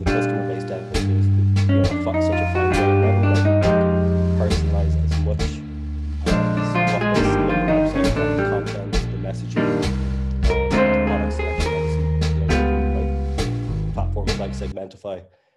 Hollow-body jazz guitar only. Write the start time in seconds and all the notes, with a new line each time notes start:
0.06 G3 D4 F4
1.69 C#4
1.91 D4
2.14 D#4
2.32 F4
2.55 F#4
2.70 G3 D4 F4
2.77 G4
3.02 A#3
3.23 D4
3.45 D#4
3.61 F3 G#3 D#4 G4
6.27 F3 G#3 D4
6.57 D3 D4
6.75 F3 F4
7.01 G#3 G#4
7.16 D#3 G3 A#3 D4
7.25 G3 G4
7.50 F3 F4
7.68 D#3 D#4
7.95 C#3 C#4
8.16 D3 D4
8.38 G2 G3
9.56 D#3 G3 A#3 D4
10.50 A#4
10.71 D3 G#3 C4 F4
10.78 C5
11.07 G#4
11.39 G#4
11.66 A#4
12.49 G3 B3 F4